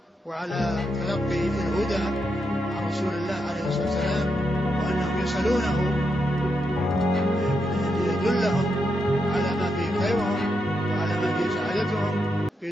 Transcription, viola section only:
0.59 3.78 C#4 soft
0.59 3.78 F4 soft
3.81 6.91 B3 soft
3.81 6.95 F#4 soft
6.95 10.10 A#3 soft
6.95 10.09 G#4 soft
10.13 12.49 B3 soft
10.13 12.49 F#4 soft

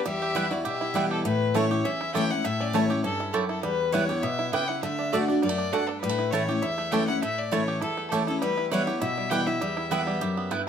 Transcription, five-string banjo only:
0.06 0.34 G3 medium
0.22 0.63 G4 medium
0.36 0.78 G3 medium
0.51 0.80 E4 medium
0.65 1.08 G4 medium
0.81 1.22 E4 medium
0.95 1.25 G3 medium
1.11 1.25 G4 medium
1.25 1.68 A3 medium
1.55 2.00 E4 medium
1.71 2.12 G4 medium
1.85 2.27 C#4 medium
2.01 2.30 E4 medium
2.15 2.57 G4 medium
2.30 2.74 E4 medium
2.44 2.87 A3 medium
2.60 3.02 C#4 medium
2.74 3.17 E4 medium
2.90 3.31 G4 medium
3.04 3.47 C#4 medium
3.20 3.48 E4 medium
3.34 3.64 G4 medium
3.49 3.64 E4 medium
3.63 4.06 G3 medium
3.93 4.36 E4 medium
4.09 4.51 G4 medium
4.23 4.66 B3 medium
4.39 4.68 E4 medium
4.53 4.83 G4 medium
4.69 4.83 E4 medium
4.83 5.12 A3 medium
4.99 5.27 D4 medium
5.13 5.42 A3 medium
5.28 5.57 D4 medium
5.42 5.49 G3 medium
5.49 5.73 A3 medium
5.58 5.72 D4 medium
5.73 5.88 D4 medium
5.89 6.03 D4 medium
6.03 6.09 G3 medium
6.09 6.32 A3 medium
6.19 6.62 E4 medium
6.33 6.75 A3 medium
6.49 6.90 G4 medium
6.62 7.08 E4 medium
6.78 7.19 A3 medium
6.92 7.35 G4 medium
7.08 7.81 E4 medium
7.22 7.51 A3 medium
7.52 7.95 A3 medium
7.68 8.09 G4 medium
7.81 8.27 E4 medium
7.97 8.39 A3 medium
8.12 8.42 G4 medium
8.27 8.57 E4 medium
8.42 8.70 G3 medium
8.58 9.01 E4 medium
8.71 9.14 G3 medium
8.87 9.29 G4 medium
9.01 9.46 E4 medium
9.18 9.59 G3 medium
9.31 9.61 G4 medium
9.47 9.77 E4 medium
9.61 10.04 G3 medium
9.77 10.18 E4 medium
9.91 10.34 B3 medium
10.07 10.48 G3 medium
10.21 10.64 G4 medium
10.37 10.69 B3 medium
10.51 10.69 E4 medium

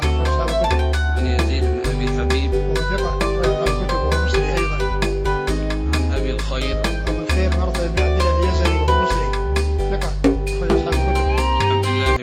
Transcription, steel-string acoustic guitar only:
0.01 0.46 D3 medium
0.01 0.47 A3 medium
0.01 0.47 C4 medium
0.01 0.48 F#4 medium
0.47 0.69 D3 soft
0.47 0.70 A3 medium
0.47 0.70 C4 soft
0.47 0.69 F#4 medium
0.70 0.92 A3 medium
0.70 0.93 C4 medium
0.70 0.92 F#4 medium
0.93 muted steel-string acoustic guitar stroke medium
1.16 1.62 A3 soft
1.16 1.61 C4 soft
1.16 1.60 F#4 soft
1.61 1.84 A3 medium
1.61 1.84 C4 medium
1.61 1.83 F#4 medium
1.84 2.29 B2 medium
1.84 2.28 D3 medium
1.84 2.29 G3 medium
1.84 2.30 B3 medium
1.84 2.30 G4 medium
2.29 2.52 D3 soft
2.29 2.52 G3 medium
2.29 2.51 B3 soft
2.29 2.51 G4 medium
2.52 2.74 D3 medium
2.52 2.74 G3 medium
2.52 2.74 B3 medium
2.52 2.74 G4 medium
2.75 muted steel-string acoustic guitar stroke medium
2.97 3.43 G3 soft
2.97 3.43 B3 soft
2.97 3.42 G4 soft
3.43 3.65 D3 medium
3.43 3.65 G3 medium
3.43 3.66 B3 medium
3.43 3.65 G4 medium
3.66 4.11 B2 medium
3.66 4.09 D3 medium
3.66 4.10 G3 medium
3.66 4.11 B3 medium
3.66 4.12 G4 medium
4.11 4.33 D3 soft
4.11 4.33 G3 soft
4.11 4.32 B3 medium
4.11 4.31 G4 medium
4.33 4.55 D3 medium
4.33 4.56 G3 medium
4.33 4.56 B3 medium
4.33 4.55 G4 medium
4.56 muted steel-string acoustic guitar stroke medium
4.79 5.25 G3 soft
4.79 5.24 B3 soft
4.79 5.23 G4 soft
5.24 5.48 D3 medium
5.24 5.47 G3 medium
5.24 5.47 B3 medium
5.24 5.47 G4 medium
5.47 5.92 D#3 medium
5.47 5.92 G#3 medium
5.47 5.92 C4 medium
5.47 5.93 D#4 medium
5.47 5.93 G#4 medium
5.93 6.15 G#3 soft
5.93 6.15 C4 medium
5.93 6.16 D#4 medium
5.93 6.15 G#4 medium
6.16 6.38 G#3 medium
6.16 6.38 C4 medium
6.16 6.38 D#4 medium
6.16 6.38 G#4 medium
6.39 muted steel-string acoustic guitar stroke medium
6.61 7.07 C4 soft
6.61 7.06 D#4 soft
6.61 7.05 G#4 medium
7.06 7.29 G#3 medium
7.06 7.29 C4 medium
7.06 7.29 D#4 medium
7.06 7.28 G#4 medium
7.29 7.73 D3 medium
7.29 7.74 A3 medium
7.29 7.74 C4 medium
7.29 7.75 F#4 medium
7.74 7.96 D3 soft
7.74 7.97 A3 medium
7.74 7.97 C4 medium
7.74 7.96 F#4 medium
7.97 8.19 A3 medium
7.97 8.20 C4 medium
7.97 8.19 F#4 medium
8.20 muted steel-string acoustic guitar stroke medium
8.43 8.88 A3 soft
8.43 8.88 C4 soft
8.43 8.87 F#4 medium
8.88 9.11 A3 medium
8.88 9.10 C4 medium
8.88 9.10 F#4 medium
9.11 9.55 B2 medium
9.11 9.54 D3 medium
9.11 9.55 G3 medium
9.11 9.56 B3 medium
9.11 9.56 G4 medium
9.55 9.78 D3 medium
9.55 9.78 G3 medium
9.55 9.78 B3 medium
9.55 9.77 G4 medium
9.78 10.01 D3 medium
9.78 10.01 G3 medium
9.78 10.01 B3 medium
9.78 10.00 G4 medium
10.02 muted steel-string acoustic guitar stroke medium
10.24 10.70 G3 soft
10.24 10.69 B3 soft
10.24 10.68 G4 soft
10.69 10.92 D3 medium
10.69 10.92 G3 medium
10.69 10.92 B3 medium
10.69 10.91 G4 medium
10.92 11.37 C3 medium
10.92 11.36 D#3 medium
10.92 11.37 A#3 medium
10.92 11.37 C4 medium
10.92 11.38 G4 medium
11.38 11.82 D#3 soft
11.38 11.82 A#3 soft
11.38 11.83 C4 soft
11.38 11.83 G4 medium
11.83 muted steel-string acoustic guitar stroke medium
12.06 12.16 D#3 medium
12.06 12.16 A#3 medium
12.06 12.16 C4 medium
12.06 12.16 G4 medium

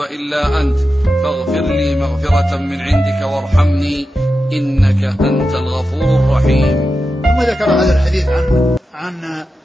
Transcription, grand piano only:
0.46 1.03 G#4 medium
1.07 1.64 C5 medium
1.47 1.65 F3 soft
1.47 1.65 G#3 soft
1.47 1.65 C4 soft
1.47 1.65 D#4 medium
1.69 2.32 C#5 medium
2.31 2.94 F5 medium
2.93 3.56 E5 medium
3.54 4.12 D5 medium
4.16 5.15 C5 medium
5.19 5.37 D3 medium
5.19 5.37 G3 medium
5.19 5.38 A3 medium
5.19 5.38 C4 medium
5.40 5.98 A4 medium
6.00 6.65 C5 medium
6.44 7.22 D3 medium
6.44 7.22 G3 medium
6.44 7.22 A3 medium
6.44 7.22 C4 medium
6.62 7.27 D5 medium
7.24 7.63 F5 medium
7.64 7.85 E3 medium
7.64 7.85 F#3 medium
7.64 7.86 B3 medium
7.64 8.30 D#5 medium
7.68 7.86 C#4 medium
8.27 8.77 B4 medium
8.50 8.77 E3 soft
8.50 8.77 F#3 soft
8.50 8.77 B3 soft
8.50 8.77 D#4 medium

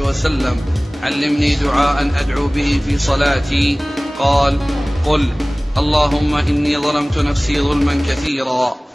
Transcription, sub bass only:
0.04 0.66 G#1 loud
0.67 0.75 D#2 medium
1.47 2.08 G#1 loud
2.10 2.18 D#2 medium
2.18 2.73 G#1 medium
2.72 2.88 D#1 medium
2.90 3.51 G#1 loud
3.53 3.61 D#2 medium
4.33 4.94 G#1 loud
4.96 5.03 D#2 medium
5.04 5.57 G#1 medium
5.58 5.66 D#1 loud
5.67 5.75 D#1 medium
5.76 6.37 G#1 loud
6.38 6.46 D#2 medium
7.19 7.80 G#1 loud
7.81 8.09 D#2 medium
8.08 8.28 B1 loud

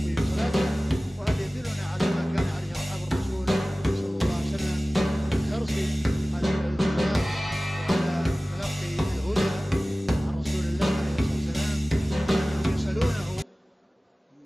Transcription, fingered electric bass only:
0.00 0.16 D2 medium
0.17 0.52 D2 medium
0.53 0.88 D2 medium
0.90 1.25 F#1 medium
1.27 1.62 G1 medium
1.65 1.99 G1 medium
2.01 2.36 E2 medium
2.38 2.73 G1 medium
2.76 3.10 G1 medium
3.12 3.46 C2 medium
3.47 3.83 G1 medium
3.85 4.20 G2 medium
4.21 4.56 D2 loud
4.59 4.94 D2 medium
4.97 5.31 D2 medium
5.32 5.67 D2 medium
5.69 6.04 D2 loud
6.05 6.40 D2 medium
6.41 6.76 D2 medium
6.79 7.14 D2 medium
7.14 7.50 G1 medium
7.51 7.86 G1 medium
7.89 8.24 E2 medium
8.25 8.60 G1 medium
8.63 8.97 G1 medium
8.99 9.34 C2 medium
9.37 9.71 G1 medium
9.72 10.07 G2 medium
10.08 10.43 D2 medium
10.45 10.79 D2 medium
10.80 11.15 D2 medium
11.18 11.53 D2 medium
11.55 11.89 D2 medium
11.91 12.26 D2 medium
12.28 12.62 D2 medium
12.65 13.00 D2 medium
13.02 13.36 G1 loud
13.36 13.42 G1 loud

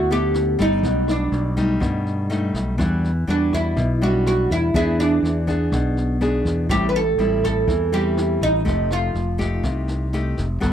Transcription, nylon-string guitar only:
0.00 0.81 D3 soft
0.11 0.55 B3 medium
0.11 0.56 A4 medium
0.59 1.53 G3 medium
0.59 1.53 A3 medium
0.83 1.79 B2 medium
1.57 2.26 G3 medium
1.57 2.26 A3 medium
1.57 2.26 D#4 medium
1.80 2.76 B2 soft
2.30 2.75 G3 medium
2.30 2.75 A3 soft
2.30 2.75 D#4 medium
2.78 3.74 E3 medium
2.78 3.10 G3 medium
2.78 3.10 D4 medium
2.78 3.10 F#4 medium
3.27 3.76 G3 soft
3.27 3.76 D4 medium
3.27 3.77 F#4 medium
3.77 4.72 B2 medium
4.02 4.71 G3 soft
4.02 4.71 D4 medium
4.02 4.71 F#4 medium
4.74 5.70 E3 medium
4.74 5.44 B3 medium
4.74 5.44 D4 medium
4.74 5.44 G#4 medium
5.47 6.17 B3 soft
5.47 6.17 D4 medium
5.47 6.17 G#4 medium
5.72 6.68 B2 medium
6.21 6.66 B3 medium
6.21 6.66 D4 medium
6.21 6.66 G#4 medium
6.69 7.65 A2 medium
6.69 7.01 G3 soft
6.69 7.01 C4 soft
6.69 7.02 E4 medium
7.19 7.88 G3 soft
7.19 7.88 C4 soft
7.19 7.89 E4 medium
7.68 8.63 E3 medium
7.92 8.62 G3 medium
7.92 8.62 C4 medium
7.92 8.62 E4 medium
8.65 9.61 F3 soft
8.65 9.14 A3 medium
8.65 9.14 D#4 soft
8.65 9.15 G4 medium
9.38 10.08 A3 soft
9.38 10.09 D#4 medium
9.38 10.09 G4 medium
9.63 10.59 C3 soft
10.13 10.45 A3 medium
10.13 10.45 D#4 medium
10.13 10.45 G4 medium
10.60 10.72 G3 medium
10.60 10.72 B3 medium
10.60 10.72 F#4 medium
10.60 10.72 A4 medium

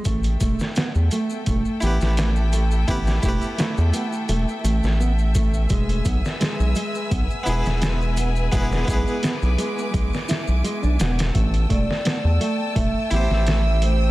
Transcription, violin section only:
0.05 5.66 A4 medium
0.05 11.31 E5 medium
0.05 5.66 G5 medium
5.69 11.30 B4 medium
5.69 11.30 G#5 medium
5.69 8.49 E6 medium
8.53 11.32 D6 medium
11.35 14.11 G5 medium
11.35 14.11 A5 medium
11.35 14.11 E6 loud

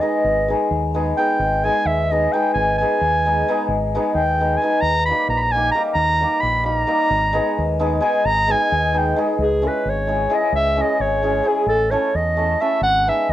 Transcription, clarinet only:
0.00 0.71 D#5 medium
1.17 1.66 G5 loud
1.64 1.88 G#5 loud
1.86 2.14 E5 medium
2.12 2.34 D#5 medium
2.32 2.53 G5 medium
2.54 2.77 G#5 medium
2.78 3.89 G#5 loud
4.14 4.59 G5 medium
4.57 4.83 G#5 medium
4.81 5.05 A#5 loud
5.05 5.27 B5 medium
5.30 5.38 A#5 medium
5.37 5.53 A#5 loud
5.37 5.42 B5 medium
5.52 5.71 G#5 loud
5.72 5.82 A#5 loud
5.94 6.42 A#5 loud
6.40 6.65 B5 medium
6.66 7.77 A#5 loud
8.00 8.27 G#5 loud
8.25 8.53 A#5 loud
8.51 8.99 G#5 loud
8.98 9.19 G5 medium
9.42 9.69 G#4 medium
9.67 9.91 B4 medium
9.90 10.36 C#5 medium
10.34 10.55 D#5 medium
10.56 10.84 E5 loud
10.82 11.03 D#5 medium
11.01 11.50 C#5 loud
11.49 11.68 G#4 medium
11.69 11.92 A4 loud
11.91 12.17 C#5 medium
12.16 12.63 D#5 medium
12.61 12.82 E5 loud
12.83 13.10 F#5 loud
13.09 13.32 E5 loud

